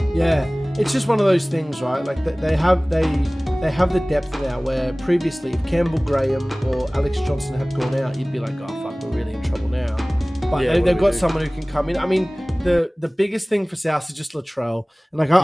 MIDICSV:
0, 0, Header, 1, 4, 480
1, 0, Start_track
1, 0, Key_signature, 4, "minor"
1, 0, Tempo, 434783
1, 1908, Time_signature, 4, 2, 24, 8
1, 14118, End_track
2, 0, Start_track
2, 0, Title_t, "Nylon-string guitar"
2, 0, Program_c, 0, 24
2, 0, Note_on_c, 0, 68, 103
2, 186, Note_off_c, 0, 68, 0
2, 228, Note_on_c, 0, 66, 78
2, 427, Note_off_c, 0, 66, 0
2, 468, Note_on_c, 0, 68, 89
2, 667, Note_off_c, 0, 68, 0
2, 709, Note_on_c, 0, 64, 88
2, 1385, Note_off_c, 0, 64, 0
2, 1426, Note_on_c, 0, 63, 80
2, 1626, Note_off_c, 0, 63, 0
2, 1667, Note_on_c, 0, 61, 71
2, 1867, Note_off_c, 0, 61, 0
2, 1905, Note_on_c, 0, 64, 100
2, 2106, Note_off_c, 0, 64, 0
2, 2147, Note_on_c, 0, 61, 80
2, 2347, Note_off_c, 0, 61, 0
2, 2389, Note_on_c, 0, 63, 80
2, 2588, Note_off_c, 0, 63, 0
2, 2627, Note_on_c, 0, 61, 72
2, 3304, Note_off_c, 0, 61, 0
2, 3346, Note_on_c, 0, 60, 94
2, 3546, Note_off_c, 0, 60, 0
2, 3586, Note_on_c, 0, 61, 87
2, 3786, Note_off_c, 0, 61, 0
2, 3823, Note_on_c, 0, 66, 103
2, 4025, Note_off_c, 0, 66, 0
2, 4065, Note_on_c, 0, 64, 87
2, 4266, Note_off_c, 0, 64, 0
2, 4305, Note_on_c, 0, 66, 93
2, 4506, Note_off_c, 0, 66, 0
2, 4548, Note_on_c, 0, 63, 85
2, 5225, Note_off_c, 0, 63, 0
2, 5268, Note_on_c, 0, 61, 88
2, 5467, Note_off_c, 0, 61, 0
2, 5508, Note_on_c, 0, 60, 79
2, 5707, Note_off_c, 0, 60, 0
2, 5748, Note_on_c, 0, 63, 108
2, 5947, Note_off_c, 0, 63, 0
2, 5988, Note_on_c, 0, 60, 75
2, 6187, Note_off_c, 0, 60, 0
2, 6227, Note_on_c, 0, 61, 86
2, 6427, Note_off_c, 0, 61, 0
2, 6466, Note_on_c, 0, 63, 80
2, 6918, Note_off_c, 0, 63, 0
2, 6948, Note_on_c, 0, 68, 75
2, 7625, Note_off_c, 0, 68, 0
2, 7667, Note_on_c, 0, 68, 104
2, 7867, Note_off_c, 0, 68, 0
2, 7906, Note_on_c, 0, 66, 80
2, 8106, Note_off_c, 0, 66, 0
2, 8147, Note_on_c, 0, 68, 90
2, 8347, Note_off_c, 0, 68, 0
2, 8388, Note_on_c, 0, 64, 87
2, 9065, Note_off_c, 0, 64, 0
2, 9105, Note_on_c, 0, 63, 79
2, 9306, Note_off_c, 0, 63, 0
2, 9348, Note_on_c, 0, 61, 74
2, 9547, Note_off_c, 0, 61, 0
2, 9586, Note_on_c, 0, 64, 98
2, 9786, Note_off_c, 0, 64, 0
2, 9827, Note_on_c, 0, 61, 79
2, 10027, Note_off_c, 0, 61, 0
2, 10070, Note_on_c, 0, 63, 80
2, 10269, Note_off_c, 0, 63, 0
2, 10307, Note_on_c, 0, 61, 72
2, 10984, Note_off_c, 0, 61, 0
2, 11028, Note_on_c, 0, 60, 90
2, 11227, Note_off_c, 0, 60, 0
2, 11267, Note_on_c, 0, 61, 84
2, 11467, Note_off_c, 0, 61, 0
2, 11506, Note_on_c, 0, 66, 107
2, 11706, Note_off_c, 0, 66, 0
2, 11747, Note_on_c, 0, 64, 82
2, 11947, Note_off_c, 0, 64, 0
2, 11990, Note_on_c, 0, 66, 95
2, 12188, Note_off_c, 0, 66, 0
2, 12231, Note_on_c, 0, 63, 81
2, 12906, Note_off_c, 0, 63, 0
2, 12948, Note_on_c, 0, 61, 89
2, 13147, Note_off_c, 0, 61, 0
2, 13186, Note_on_c, 0, 60, 78
2, 13386, Note_off_c, 0, 60, 0
2, 13429, Note_on_c, 0, 63, 108
2, 13628, Note_off_c, 0, 63, 0
2, 13669, Note_on_c, 0, 60, 72
2, 13868, Note_off_c, 0, 60, 0
2, 13909, Note_on_c, 0, 61, 81
2, 14108, Note_off_c, 0, 61, 0
2, 14118, End_track
3, 0, Start_track
3, 0, Title_t, "808-style bass"
3, 0, Program_c, 1, 38
3, 0, Note_on_c, 1, 37, 113
3, 334, Note_off_c, 1, 37, 0
3, 348, Note_on_c, 1, 49, 102
3, 1744, Note_off_c, 1, 49, 0
3, 2388, Note_on_c, 1, 36, 109
3, 2734, Note_off_c, 1, 36, 0
3, 2748, Note_on_c, 1, 37, 102
3, 3439, Note_off_c, 1, 37, 0
3, 3468, Note_on_c, 1, 37, 102
3, 3581, Note_off_c, 1, 37, 0
3, 3587, Note_on_c, 1, 37, 108
3, 3818, Note_off_c, 1, 37, 0
3, 3827, Note_on_c, 1, 30, 109
3, 4066, Note_on_c, 1, 33, 100
3, 4082, Note_off_c, 1, 30, 0
3, 4181, Note_off_c, 1, 33, 0
3, 4187, Note_on_c, 1, 30, 103
3, 5583, Note_off_c, 1, 30, 0
3, 6108, Note_on_c, 1, 39, 106
3, 6223, Note_off_c, 1, 39, 0
3, 6228, Note_on_c, 1, 32, 110
3, 6574, Note_off_c, 1, 32, 0
3, 6587, Note_on_c, 1, 44, 99
3, 7279, Note_off_c, 1, 44, 0
3, 7307, Note_on_c, 1, 44, 103
3, 7423, Note_off_c, 1, 44, 0
3, 7428, Note_on_c, 1, 32, 110
3, 7658, Note_off_c, 1, 32, 0
3, 7668, Note_on_c, 1, 37, 113
3, 8014, Note_off_c, 1, 37, 0
3, 8028, Note_on_c, 1, 49, 104
3, 9424, Note_off_c, 1, 49, 0
3, 10068, Note_on_c, 1, 36, 107
3, 10414, Note_off_c, 1, 36, 0
3, 10428, Note_on_c, 1, 37, 100
3, 11119, Note_off_c, 1, 37, 0
3, 11148, Note_on_c, 1, 37, 105
3, 11261, Note_off_c, 1, 37, 0
3, 11267, Note_on_c, 1, 37, 106
3, 11498, Note_off_c, 1, 37, 0
3, 11508, Note_on_c, 1, 30, 105
3, 11747, Note_on_c, 1, 33, 98
3, 11764, Note_off_c, 1, 30, 0
3, 11862, Note_off_c, 1, 33, 0
3, 11868, Note_on_c, 1, 30, 103
3, 13264, Note_off_c, 1, 30, 0
3, 13788, Note_on_c, 1, 39, 106
3, 13900, Note_off_c, 1, 39, 0
3, 13907, Note_on_c, 1, 32, 111
3, 14118, Note_off_c, 1, 32, 0
3, 14118, End_track
4, 0, Start_track
4, 0, Title_t, "Drums"
4, 348, Note_on_c, 9, 36, 95
4, 348, Note_on_c, 9, 42, 91
4, 458, Note_off_c, 9, 36, 0
4, 458, Note_off_c, 9, 42, 0
4, 828, Note_on_c, 9, 42, 83
4, 939, Note_off_c, 9, 42, 0
4, 945, Note_on_c, 9, 39, 93
4, 948, Note_on_c, 9, 38, 120
4, 948, Note_on_c, 9, 42, 45
4, 1009, Note_off_c, 9, 42, 0
4, 1009, Note_on_c, 9, 42, 54
4, 1056, Note_off_c, 9, 39, 0
4, 1058, Note_off_c, 9, 38, 0
4, 1068, Note_off_c, 9, 42, 0
4, 1068, Note_on_c, 9, 42, 63
4, 1128, Note_off_c, 9, 42, 0
4, 1128, Note_on_c, 9, 42, 74
4, 1239, Note_off_c, 9, 42, 0
4, 1309, Note_on_c, 9, 42, 79
4, 1419, Note_off_c, 9, 42, 0
4, 1668, Note_on_c, 9, 42, 81
4, 1779, Note_off_c, 9, 42, 0
4, 1909, Note_on_c, 9, 42, 78
4, 2019, Note_off_c, 9, 42, 0
4, 2269, Note_on_c, 9, 42, 91
4, 2379, Note_off_c, 9, 42, 0
4, 2748, Note_on_c, 9, 36, 105
4, 2748, Note_on_c, 9, 42, 82
4, 2858, Note_off_c, 9, 36, 0
4, 2859, Note_off_c, 9, 42, 0
4, 2868, Note_on_c, 9, 38, 68
4, 2869, Note_on_c, 9, 42, 69
4, 2979, Note_off_c, 9, 38, 0
4, 2979, Note_off_c, 9, 42, 0
4, 3229, Note_on_c, 9, 42, 77
4, 3339, Note_off_c, 9, 42, 0
4, 3346, Note_on_c, 9, 39, 88
4, 3348, Note_on_c, 9, 38, 109
4, 3456, Note_off_c, 9, 39, 0
4, 3459, Note_off_c, 9, 38, 0
4, 3468, Note_on_c, 9, 36, 106
4, 3468, Note_on_c, 9, 42, 77
4, 3578, Note_off_c, 9, 36, 0
4, 3579, Note_off_c, 9, 42, 0
4, 3588, Note_on_c, 9, 42, 47
4, 3588, Note_on_c, 9, 46, 59
4, 3667, Note_off_c, 9, 42, 0
4, 3667, Note_on_c, 9, 42, 61
4, 3699, Note_off_c, 9, 46, 0
4, 3748, Note_off_c, 9, 42, 0
4, 3748, Note_on_c, 9, 42, 72
4, 3828, Note_off_c, 9, 42, 0
4, 3828, Note_on_c, 9, 36, 111
4, 3828, Note_on_c, 9, 42, 80
4, 3938, Note_off_c, 9, 36, 0
4, 3938, Note_off_c, 9, 42, 0
4, 4187, Note_on_c, 9, 36, 99
4, 4187, Note_on_c, 9, 42, 89
4, 4298, Note_off_c, 9, 36, 0
4, 4298, Note_off_c, 9, 42, 0
4, 4667, Note_on_c, 9, 42, 85
4, 4778, Note_off_c, 9, 42, 0
4, 4785, Note_on_c, 9, 39, 92
4, 4787, Note_on_c, 9, 38, 120
4, 4787, Note_on_c, 9, 42, 44
4, 4848, Note_off_c, 9, 42, 0
4, 4848, Note_on_c, 9, 42, 54
4, 4895, Note_off_c, 9, 39, 0
4, 4897, Note_off_c, 9, 38, 0
4, 4907, Note_off_c, 9, 42, 0
4, 4907, Note_on_c, 9, 42, 64
4, 4968, Note_off_c, 9, 42, 0
4, 4968, Note_on_c, 9, 42, 71
4, 5078, Note_off_c, 9, 42, 0
4, 5147, Note_on_c, 9, 42, 80
4, 5258, Note_off_c, 9, 42, 0
4, 5508, Note_on_c, 9, 42, 82
4, 5618, Note_off_c, 9, 42, 0
4, 5747, Note_on_c, 9, 42, 78
4, 5857, Note_off_c, 9, 42, 0
4, 6107, Note_on_c, 9, 36, 102
4, 6107, Note_on_c, 9, 42, 94
4, 6217, Note_off_c, 9, 42, 0
4, 6218, Note_off_c, 9, 36, 0
4, 6468, Note_on_c, 9, 37, 97
4, 6578, Note_off_c, 9, 37, 0
4, 6587, Note_on_c, 9, 36, 104
4, 6588, Note_on_c, 9, 42, 83
4, 6698, Note_off_c, 9, 36, 0
4, 6698, Note_off_c, 9, 42, 0
4, 6708, Note_on_c, 9, 38, 68
4, 6709, Note_on_c, 9, 42, 61
4, 6769, Note_off_c, 9, 42, 0
4, 6769, Note_on_c, 9, 42, 61
4, 6819, Note_off_c, 9, 38, 0
4, 6828, Note_off_c, 9, 42, 0
4, 6828, Note_on_c, 9, 42, 59
4, 6888, Note_off_c, 9, 42, 0
4, 6888, Note_on_c, 9, 42, 58
4, 6998, Note_off_c, 9, 42, 0
4, 7068, Note_on_c, 9, 42, 80
4, 7178, Note_off_c, 9, 42, 0
4, 7185, Note_on_c, 9, 39, 87
4, 7188, Note_on_c, 9, 38, 106
4, 7296, Note_off_c, 9, 39, 0
4, 7298, Note_off_c, 9, 38, 0
4, 7308, Note_on_c, 9, 36, 106
4, 7308, Note_on_c, 9, 42, 74
4, 7418, Note_off_c, 9, 36, 0
4, 7419, Note_off_c, 9, 42, 0
4, 7428, Note_on_c, 9, 37, 98
4, 7429, Note_on_c, 9, 42, 45
4, 7509, Note_off_c, 9, 42, 0
4, 7509, Note_on_c, 9, 42, 62
4, 7539, Note_off_c, 9, 37, 0
4, 7588, Note_off_c, 9, 42, 0
4, 7588, Note_on_c, 9, 42, 76
4, 7667, Note_off_c, 9, 42, 0
4, 7667, Note_on_c, 9, 42, 77
4, 7668, Note_on_c, 9, 36, 107
4, 7778, Note_off_c, 9, 36, 0
4, 7778, Note_off_c, 9, 42, 0
4, 8027, Note_on_c, 9, 42, 92
4, 8028, Note_on_c, 9, 36, 101
4, 8137, Note_off_c, 9, 42, 0
4, 8138, Note_off_c, 9, 36, 0
4, 8507, Note_on_c, 9, 42, 82
4, 8618, Note_off_c, 9, 42, 0
4, 8625, Note_on_c, 9, 39, 93
4, 8627, Note_on_c, 9, 38, 118
4, 8628, Note_on_c, 9, 42, 43
4, 8688, Note_off_c, 9, 42, 0
4, 8688, Note_on_c, 9, 42, 55
4, 8735, Note_off_c, 9, 39, 0
4, 8738, Note_off_c, 9, 38, 0
4, 8748, Note_off_c, 9, 42, 0
4, 8748, Note_on_c, 9, 42, 63
4, 8808, Note_off_c, 9, 42, 0
4, 8808, Note_on_c, 9, 42, 72
4, 8918, Note_off_c, 9, 42, 0
4, 8988, Note_on_c, 9, 42, 82
4, 9098, Note_off_c, 9, 42, 0
4, 9348, Note_on_c, 9, 42, 80
4, 9459, Note_off_c, 9, 42, 0
4, 9588, Note_on_c, 9, 42, 78
4, 9698, Note_off_c, 9, 42, 0
4, 9948, Note_on_c, 9, 42, 88
4, 10059, Note_off_c, 9, 42, 0
4, 10428, Note_on_c, 9, 36, 104
4, 10428, Note_on_c, 9, 42, 85
4, 10538, Note_off_c, 9, 36, 0
4, 10538, Note_off_c, 9, 42, 0
4, 10548, Note_on_c, 9, 38, 70
4, 10548, Note_on_c, 9, 42, 72
4, 10658, Note_off_c, 9, 38, 0
4, 10658, Note_off_c, 9, 42, 0
4, 10907, Note_on_c, 9, 42, 79
4, 11017, Note_off_c, 9, 42, 0
4, 11025, Note_on_c, 9, 39, 84
4, 11027, Note_on_c, 9, 38, 104
4, 11135, Note_off_c, 9, 39, 0
4, 11138, Note_off_c, 9, 38, 0
4, 11148, Note_on_c, 9, 36, 104
4, 11148, Note_on_c, 9, 42, 75
4, 11258, Note_off_c, 9, 36, 0
4, 11258, Note_off_c, 9, 42, 0
4, 11268, Note_on_c, 9, 42, 46
4, 11268, Note_on_c, 9, 46, 60
4, 11348, Note_off_c, 9, 42, 0
4, 11348, Note_on_c, 9, 42, 59
4, 11378, Note_off_c, 9, 46, 0
4, 11427, Note_off_c, 9, 42, 0
4, 11427, Note_on_c, 9, 42, 74
4, 11508, Note_off_c, 9, 42, 0
4, 11508, Note_on_c, 9, 36, 109
4, 11508, Note_on_c, 9, 42, 81
4, 11618, Note_off_c, 9, 36, 0
4, 11618, Note_off_c, 9, 42, 0
4, 11867, Note_on_c, 9, 42, 89
4, 11868, Note_on_c, 9, 36, 98
4, 11978, Note_off_c, 9, 36, 0
4, 11978, Note_off_c, 9, 42, 0
4, 12347, Note_on_c, 9, 42, 82
4, 12458, Note_off_c, 9, 42, 0
4, 12464, Note_on_c, 9, 39, 93
4, 12467, Note_on_c, 9, 38, 119
4, 12467, Note_on_c, 9, 42, 44
4, 12527, Note_off_c, 9, 42, 0
4, 12527, Note_on_c, 9, 42, 53
4, 12575, Note_off_c, 9, 39, 0
4, 12577, Note_off_c, 9, 38, 0
4, 12587, Note_off_c, 9, 42, 0
4, 12587, Note_on_c, 9, 42, 63
4, 12648, Note_off_c, 9, 42, 0
4, 12648, Note_on_c, 9, 42, 73
4, 12758, Note_off_c, 9, 42, 0
4, 12827, Note_on_c, 9, 42, 80
4, 12937, Note_off_c, 9, 42, 0
4, 13187, Note_on_c, 9, 42, 84
4, 13297, Note_off_c, 9, 42, 0
4, 13428, Note_on_c, 9, 42, 76
4, 13538, Note_off_c, 9, 42, 0
4, 13788, Note_on_c, 9, 36, 95
4, 13788, Note_on_c, 9, 42, 93
4, 13898, Note_off_c, 9, 36, 0
4, 13898, Note_off_c, 9, 42, 0
4, 14118, End_track
0, 0, End_of_file